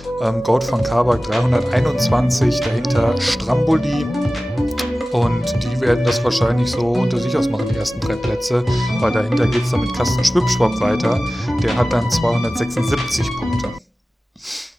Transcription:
Already playing: 808-style bass F#1
0.04 violin section B4, closed hi-hat
0.26 violin section C#5, closed hi-hat
0.69 violin section C#5, cross-stick, closed hi-hat
0.76 808-style bass F#1, kick, closed hi-hat
0.83 closed hi-hat
0.90 closed hi-hat
1.01 808-style bass C#2
1.12 808-style bass F#1, violin section B4, kick, closed hi-hat
1.23 closed hi-hat
1.34 clap
1.44 808-style bass F#2
1.55 cross-stick, closed hi-hat, open hi-hat
1.60 closed hi-hat
1.66 closed hi-hat
1.71 closed hi-hat
1.76 808-style bass B1, synth pluck B2, violin section B4, kick, closed hi-hat
1.98 808-style bass F#3, synth pluck A3, violin section D5, closed hi-hat
2.09 808-style bass B1, kick
2.20 synth pluck B3
2.31 808-style bass D3
2.41 808-style bass A1, synth pluck D4, violin section D5, kick, closed hi-hat
2.63 808-style bass B2, clap, closed hi-hat
2.84 synth pluck D4, violin section C#5
2.95 808-style bass F#2, kick, closed hi-hat
3.06 synth pluck B3, violin section B4
3.28 808-style bass B1, cross-stick, closed hi-hat
3.49 synth pluck B2, violin section B4, closed hi-hat
3.71 synth pluck A3, violin section D5, closed hi-hat
3.93 synth pluck B3
4.03 808-style bass F#3
4.14 synth pluck D4, violin section D5, closed hi-hat
4.21 808-style bass B1, kick, closed hi-hat
4.29 closed hi-hat
4.36 clap, closed hi-hat
4.47 808-style bass B2
4.57 808-style bass D2, synth pluck D4, violin section B4, kick, closed hi-hat
4.68 closed hi-hat
4.79 synth pluck B3, clap
5.00 cross-stick, closed hi-hat
5.06 closed hi-hat
5.11 closed hi-hat
5.17 closed hi-hat
5.22 808-style bass E1, synth pluck E3, violin section B4, kick, closed hi-hat
5.44 808-style bass E2, synth pluck G3, violin section D5, closed hi-hat
5.54 808-style bass E1, kick
5.65 synth pluck B3
5.76 808-style bass G1
5.87 808-style bass G1, synth pluck E4, violin section D5, kick, closed hi-hat
6.08 808-style bass B2, clap, closed hi-hat
6.25 808-style bass G1
6.30 synth pluck E4, violin section C#5
6.41 808-style bass E1, kick, closed hi-hat
6.51 synth pluck B3, violin section B4
6.62 808-style bass E2
6.73 808-style bass F#1, cross-stick, closed hi-hat
6.95 synth pluck F#3, violin section B4, closed hi-hat
7.16 synth pluck B3, violin section C#5, closed hi-hat
7.38 synth pluck C#4
7.59 synth pluck E4, violin section C#5, cross-stick, closed hi-hat
7.67 808-style bass F#1, kick, closed hi-hat
7.74 closed hi-hat
7.81 closed hi-hat
7.92 808-style bass C#2
8.02 808-style bass F#1, synth pluck E4, violin section B4, kick, closed hi-hat
8.13 closed hi-hat
8.24 kick, snare
8.67 808-style bass B1, synth pluck B2, violin section B5, kick, closed hi-hat, crash
8.89 808-style bass F#3, synth pluck A3, violin section D6
9.00 808-style bass B1, closed hi-hat
9.10 synth pluck B3
9.32 synth pluck D4, violin section D6, cross-stick
9.43 808-style bass B2, kick
9.54 clap, closed hi-hat
9.61 closed hi-hat
9.68 closed hi-hat
9.75 808-style bass B1, synth pluck D4, violin section C#6, kick
9.86 closed hi-hat
9.97 808-style bass F#2, synth pluck B3, violin section B5
10.07 808-style bass B2, kick, closed hi-hat
10.18 808-style bass B1, cross-stick, closed hi-hat
10.40 synth pluck B2, violin section B5, closed hi-hat
10.61 synth pluck A3, violin section D6
10.72 closed hi-hat
10.83 synth pluck B3
10.94 808-style bass F#3
11.04 synth pluck D4, violin section D6, cross-stick, closed hi-hat
11.15 808-style bass B1, kick
11.26 closed hi-hat
11.37 808-style bass B2
11.48 808-style bass D2, synth pluck D4, violin section B5
11.59 808-style bass B1, kick, closed hi-hat
11.69 synth pluck B3, clap
11.80 808-style bass B1, kick
11.91 cross-stick, closed hi-hat
12.02 808-style bass B2, closed hi-hat
12.12 808-style bass E1, synth pluck E3, violin section B5, kick, closed hi-hat
12.34 synth pluck G3, violin section D6
12.45 808-style bass E2, closed hi-hat
12.56 synth pluck B3
12.77 synth pluck E4, violin section D6, cross-stick
12.88 808-style bass E1, kick
12.99 clap, closed hi-hat
13.06 808-style bass E2, closed hi-hat
13.13 closed hi-hat
13.20 808-style bass E1, synth pluck E4, violin section C#6, kick
13.31 closed hi-hat
13.42 808-style bass E2, synth pluck B3, violin section B5
13.53 808-style bass E1, kick, closed hi-hat
13.64 808-style bass F#1, cross-stick, closed hi-hat

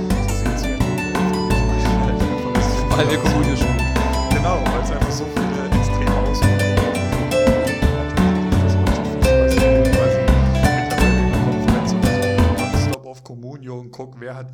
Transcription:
0.02 cajon slap
0.10 upright bass G1, steel-string acoustic guitar G2 G4, cajon bass, cajon slap
0.28 steel-string acoustic guitar D4 A4, cajon slap
0.45 steel-string acoustic guitar B2, cajon slap
0.63 steel-string acoustic guitar C3 D5, cajon slap
0.80 upright bass D2, steel-string acoustic guitar D3 F#3 D4 F#4 A4 E5, violin section A3 D4 F#4 A4 D5, cajon bass, cajon slap
0.98 steel-string acoustic guitar F#4 A5, cajon slap
1.15 steel-string acoustic guitar F#3, cajon slap
1.33 steel-string acoustic guitar A4 B5, cajon slap
1.42 cajon slap
1.50 upright bass A1, steel-string acoustic guitar A2 A5, cajon bass, cajon slap
1.68 steel-string acoustic guitar F#4, cajon slap
1.85 steel-string acoustic guitar F#3, cajon slap
2.03 steel-string acoustic guitar D4, cajon slap
2.12 cajon slap
2.20 upright bass D2, steel-string acoustic guitar D3 G3 B3 D4 B4, violin section G3 B3 B4, cajon bass, cajon slap
2.38 steel-string acoustic guitar D4, cajon slap
2.55 upright bass G1, steel-string acoustic guitar G3, cajon slap
2.73 steel-string acoustic guitar B4, cajon slap
2.91 upright bass A1, steel-string acoustic guitar D3 G4, cajon bass, cajon slap
3.09 steel-string acoustic guitar D4 A4, cajon slap
3.26 upright bass B1, steel-string acoustic guitar G3, cajon slap
3.43 steel-string acoustic guitar B3 D5, cajon slap
3.61 upright bass C2, steel-string acoustic guitar C3 E5, violin section C4 E4 C5 E5, cajon bass, cajon slap
3.79 steel-string acoustic guitar E4 A5, cajon slap
3.96 steel-string acoustic guitar G3, cajon slap
4.13 steel-string acoustic guitar G4 B5, cajon slap
4.22 cajon slap
4.30 upright bass G1, steel-string acoustic guitar G2 G5, cajon bass, cajon slap
4.49 steel-string acoustic guitar E4, cajon slap
4.66 steel-string acoustic guitar G3, cajon slap
4.84 steel-string acoustic guitar C4, cajon slap
4.93 cajon slap
5.01 upright bass D2, steel-string acoustic guitar D3, violin section A3 D4 F#4 A4 D5, cajon bass, cajon slap
5.19 steel-string acoustic guitar A4, cajon slap
5.36 steel-string acoustic guitar F#3, cajon slap
5.54 steel-string acoustic guitar A4, cajon slap
5.71 upright bass G1, violin section G3 B3 B4, steel-string acoustic guitar G3 B3 D4, cajon bass, cajon slap
5.75 steel-string acoustic guitar B4
5.90 steel-string acoustic guitar D4, cajon slap
6.07 steel-string acoustic guitar G3, cajon slap
6.25 steel-string acoustic guitar B4, cajon slap
6.42 upright bass G2, steel-string acoustic guitar B3 B4 D5, violin section D4 G4 D5, cajon bass, cajon slap
6.59 steel-string acoustic guitar B4 D5, cajon slap
6.77 upright bass F#2, cajon slap
6.95 steel-string acoustic guitar D4 E5 G5, cajon slap
7.04 cajon slap
7.12 upright bass E2, steel-string acoustic guitar D3, cajon bass, cajon slap
7.30 steel-string acoustic guitar C5 E5, cajon slap
7.47 upright bass D#2, steel-string acoustic guitar B2, cajon slap
7.65 steel-string acoustic guitar C3 A4 D5, cajon slap
7.73 cajon slap
7.82 upright bass D2, steel-string acoustic guitar D3 D4, violin section A3 F#4 A4, cajon bass, cajon slap
8.00 cajon slap
8.17 upright bass E2, steel-string acoustic guitar F#3, cajon slap
8.34 steel-string acoustic guitar F#4, cajon slap
8.44 cajon slap
8.52 upright bass F#2, steel-string acoustic guitar A2 D4, cajon bass, cajon slap
8.69 steel-string acoustic guitar A4, cajon slap
8.86 upright bass D2, steel-string acoustic guitar E3, cajon slap
9.05 steel-string acoustic guitar D3, cajon slap
9.13 cajon slap
9.22 upright bass C2, steel-string acoustic guitar C3 C4 G4 C5, violin section G3 C4 E4 G4 C5, cajon bass, cajon slap
9.40 cajon slap
9.51 steel-string acoustic guitar G4 B4
9.57 upright bass A1, steel-string acoustic guitar G3 G4 C5, cajon slap
9.75 steel-string acoustic guitar E4, cajon slap
9.85 steel-string acoustic guitar B4 D5
9.92 upright bass B1, steel-string acoustic guitar G2 C4 C5 E5, cajon bass, cajon slap
10.10 steel-string acoustic guitar G4, cajon slap
10.27 upright bass C2, steel-string acoustic guitar G3, cajon slap
10.46 steel-string acoustic guitar D4 D5, cajon slap
10.55 steel-string acoustic guitar E4
10.62 upright bass D2, steel-string acoustic guitar D3 D4 D5 F#5, violin section A3 D4 F#4 A4 D5, cajon bass, cajon slap
10.81 cajon slap
10.90 steel-string acoustic guitar D5 F#5
10.98 upright bass B1, steel-string acoustic guitar F#3 F#5 A5, cajon slap
11.16 steel-string acoustic guitar F#4, cajon slap
11.33 upright bass C2, steel-string acoustic guitar A2 D4, cajon bass, cajon slap
11.51 steel-string acoustic guitar A4, cajon slap
11.68 upright bass D2, steel-string acoustic guitar E3, cajon slap
11.85 steel-string acoustic guitar F#3, muted upright bass stroke, cajon slap
11.95 cajon slap
12.02 steel-string acoustic guitar G2 B3 B4 D5, upright bass G2, violin section G4, cajon bass, cajon slap
12.21 steel-string acoustic guitar B4 D5, cajon slap
12.38 upright bass E2, cajon slap
12.56 steel-string acoustic guitar D4 E5 G5, muted upright bass stroke, cajon slap
12.65 cajon slap
12.73 upright bass F#2, steel-string acoustic guitar D3, cajon bass, cajon slap
12.91 cajon slap

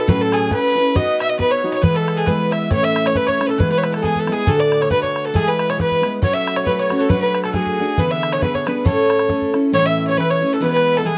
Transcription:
0.00 fiddle A4
0.08 steel-string acoustic guitar A2 F#3 C#4 E4 A4, bouzouki B4, fiddle B4, bodhran
0.21 bouzouki A4, fiddle A4
0.32 fiddle G#4, bouzouki G#4, bodhran
0.50 steel-string acoustic guitar F#3 C#4 E4 A4, bouzouki B4, fiddle B4, bodhran
0.75 steel-string acoustic guitar C#4 E4 A4
0.95 steel-string acoustic guitar B3 D#4 F#4 B4, bouzouki D#5, fiddle D#5, bodhran
1.20 fiddle E5, bouzouki E5, bodhran
1.29 fiddle D#5, bouzouki D#5
1.39 steel-string acoustic guitar B3 D#4 F#4 B4, bouzouki B4, fiddle B4, bodhran
1.50 bouzouki C#5, fiddle C#5
1.63 steel-string acoustic guitar D#4 F#4 B4
1.72 bouzouki C#5, fiddle C#5
1.81 steel-string acoustic guitar E3 G#3 B3 E4, bouzouki B4, fiddle B4, bodhran
1.95 bouzouki A4, fiddle A4
2.08 bodhran
2.17 bouzouki G#4, fiddle G#4
2.26 steel-string acoustic guitar E3 G#3 B3 E4, bouzouki B4, fiddle B4, bodhran
2.51 bouzouki E5, fiddle E5, bodhran
2.71 steel-string acoustic guitar A2 E3 A3 C#4 E4, bouzouki C#5, fiddle C#5, bodhran
2.83 bouzouki E5, fiddle E5
2.96 bodhran
3.06 bouzouki C#5, fiddle C#5, bodhran
3.15 steel-string acoustic guitar E3 A3 C#4 E4, bouzouki B4, fiddle B4, bodhran
3.27 bouzouki C#5, fiddle C#5, bodhran
3.39 steel-string acoustic guitar A3 C#4 E4, bodhran
3.46 bouzouki A4, fiddle A4 B4
3.58 steel-string acoustic guitar E3 G#3 B3 E4, bouzouki B4, fiddle B4, bodhran
3.70 bouzouki B4, fiddle B4
3.78 fiddle C#5
3.83 bouzouki B4, fiddle B4, bodhran
3.92 bouzouki A4, fiddle A4, bodhran
4.02 steel-string acoustic guitar E3 G#3 B3 E4, bouzouki G#4, fiddle G#4, bodhran
4.16 fiddle A4, bodhran
4.27 steel-string acoustic guitar G#3 B3 E4, bodhran
4.32 bouzouki G#4, fiddle G#4
4.47 steel-string acoustic guitar D2 A2 D3 A3 D4 F#4, bouzouki A4, fiddle A4, bodhran
4.59 bouzouki D5, fiddle D5
4.72 bodhran
4.81 bouzouki C#5, fiddle C#5, bodhran
4.89 steel-string acoustic guitar D3 A3 D4 F#4, bouzouki B4, fiddle B4, bodhran
5.03 fiddle C#5, bouzouki C#5, bodhran
5.16 bodhran
5.25 fiddle A4, bouzouki A4
5.34 steel-string acoustic guitar E3 G#3 B3 E4, fiddle G#4, bouzouki G#4, bodhran
5.47 fiddle B4, bouzouki B4
5.59 bodhran
5.70 bouzouki C#5, fiddle C#5, bodhran
5.77 steel-string acoustic guitar E3 G#3 B3 E4, bouzouki B4, bodhran
5.81 fiddle B4
5.91 bodhran
6.02 steel-string acoustic guitar G#3 B3 E4, bodhran
6.22 steel-string acoustic guitar F#3 A3 C#4 F#4, fiddle C#5, bouzouki C#5, bodhran
6.34 fiddle E5, bouzouki E5
6.47 bodhran
6.56 fiddle C#5, bouzouki C#5, bodhran
6.64 steel-string acoustic guitar F#3 A3 C#4 F#4, fiddle B4 C#5, bouzouki B4, bodhran
6.78 fiddle C#5, bouzouki C#5
6.90 steel-string acoustic guitar A3 C#4 F#4, bodhran
6.98 fiddle A4, bouzouki A4 B4
7.09 steel-string acoustic guitar F#3 A3 D4 F#4, fiddle B4, bouzouki B4, bodhran
7.21 fiddle B4, bouzouki B4
7.34 bodhran
7.43 fiddle A4, bouzouki A4, bodhran
7.54 steel-string acoustic guitar F#3 A3 D4 F#4, fiddle G#4, bouzouki G#4, bodhran
7.67 bodhran
7.79 steel-string acoustic guitar A3 D4 F#4
7.98 steel-string acoustic guitar D3 E3 B3 D4 G#4, fiddle B4, bouzouki B4, bodhran
8.11 fiddle E5, bouzouki E5
8.23 bodhran
8.32 fiddle C#5, bouzouki C#5, bodhran
8.41 steel-string acoustic guitar D3 B3 D4 G#4, fiddle B4, bouzouki B4, bodhran
8.54 fiddle C#5, bouzouki C#5, bodhran
8.66 steel-string acoustic guitar B3 D4 G#4, fiddle B4, bouzouki B4, bodhran
8.85 steel-string acoustic guitar A2 A3 C#4 E4 A4, fiddle C#5, bouzouki C#5, bodhran
9.10 bodhran
9.19 bodhran
9.29 steel-string acoustic guitar A3 C#4 E4 A4, bodhran
9.42 bodhran
9.53 steel-string acoustic guitar C#4 E4 A4, bodhran
9.72 steel-string acoustic guitar A2 E3 A3 C#4 E4, fiddle C#5, bouzouki C#5
9.86 fiddle E5, bouzouki E5
10.07 fiddle C#5, bouzouki C#5
10.17 steel-string acoustic guitar E3 A3 C#4 E4, fiddle B4, bouzouki B4
10.30 fiddle C#5, bouzouki C#5
10.41 steel-string acoustic guitar A3 C#4 E4
10.53 fiddle A4, bouzouki A4
10.60 steel-string acoustic guitar E3 G#3 B3 E4, fiddle B4, bouzouki B4
10.73 fiddle B4, bouzouki B4
10.97 bouzouki A4, fiddle A4
11.04 steel-string acoustic guitar E3 G#3 B3 E4, fiddle G#4, bouzouki G#4

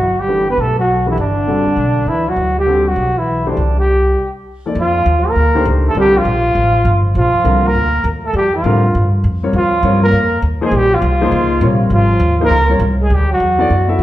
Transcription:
Already playing: upright bass G1, trombone F#3, muted trumpet F#4
0.19 trombone G3, muted trumpet G4
0.28 grand piano E3 A3 D4 G4 B4
0.49 trombone B3, muted trumpet B4
0.57 upright bass B1, trombone A3, muted trumpet A4
0.77 trombone F#3, muted trumpet F#4
1.06 grand piano E3 A3 D4 G4 B4, trombone E3
1.10 muted trumpet E4
1.17 upright bass G1, trombone D3, muted trumpet D4
1.47 grand piano D3 G3 C4 F#4 A4
1.65 muted upright bass stroke
1.76 upright bass B1
2.06 upright bass D2, trombone E3, muted trumpet E4
2.27 trombone F#3, muted trumpet F#4
2.36 upright bass D2
2.56 trombone G3, muted trumpet G4
2.67 grand piano D3 G3 C4 F#4 A4
2.87 trombone F#3, muted trumpet F#4
2.96 upright bass B1
3.17 trombone E3, muted trumpet E4
3.46 trombone D3, grand piano E3 A3 D4 G4 C5, muted trumpet D4
3.57 upright bass C2
3.76 trombone G3, muted trumpet G4
4.66 grand piano F3 A#3 D#4 A4 D5
4.75 upright bass F2
4.80 trombone F3, muted trumpet F4
5.06 upright bass D#2
5.28 trombone A#3, muted trumpet A#4
5.35 upright bass D2
5.54 grand piano D#3 A3 D4 G4 C5
5.65 upright bass C#2
5.87 trombone A3, muted trumpet A4
5.95 upright bass C2, grand piano D3 G3 C4 F4 A#4, trombone G3
6.00 muted trumpet G4
6.18 trombone F3, muted trumpet F4
6.25 upright bass A#1
6.55 upright bass A1
6.85 upright bass G1
7.15 upright bass A#1, trombone F3, muted trumpet F4
7.34 muted upright bass stroke
7.44 upright bass C2, grand piano D3 G3 C4 F4 A#4
7.64 trombone A#3, muted trumpet A#4
7.75 upright bass D2
8.04 upright bass D#2
8.23 trombone A3, muted trumpet A4
8.33 upright bass F2, trombone G3, muted trumpet G4
8.53 trombone F3, muted trumpet F4
8.64 upright bass A2, grand piano D3 G3 C4 F4 A#4
8.95 upright bass G2
9.24 upright bass F2
9.43 grand piano G3 C4 F4 A#4 C#5
9.53 upright bass D#2, trombone F3, muted trumpet F4
9.83 upright bass G2, grand piano G3 C4 F4 A#4 C#5
10.03 trombone A#3, muted trumpet A#4
10.12 upright bass F2
10.42 upright bass D#2
10.61 grand piano F3 A#3 D#4 G#4 C5, trombone G#3, muted trumpet G#4
10.71 upright bass A#1, trombone G3
10.77 muted trumpet G4
10.93 trombone F3, muted trumpet F4
11.02 upright bass C2
11.21 grand piano F3 A#3 D#4 G#4 C5
11.32 upright bass C#2
11.61 upright bass A#1, grand piano C3 G3 F4 A#4 C#5
11.90 upright bass G#1, trombone F3, muted trumpet F4
12.20 upright bass D#2
12.40 grand piano F3 A#3 D#4 G#4 C5, trombone A#3
12.44 muted trumpet A#4
12.50 upright bass C#2
12.69 grand piano G3 C4 F4 A#4 C#5
12.79 upright bass C2
13.01 trombone G#3, muted trumpet G#4
13.10 upright bass D2, trombone G3
13.15 muted trumpet G4
13.30 trombone F#3, muted trumpet F#4
13.40 upright bass E2
13.59 grand piano F#3 B3 E4 A4 D5
13.70 upright bass F#2
13.88 grand piano F#3 B3 E4 A4 E5
13.99 upright bass G#2

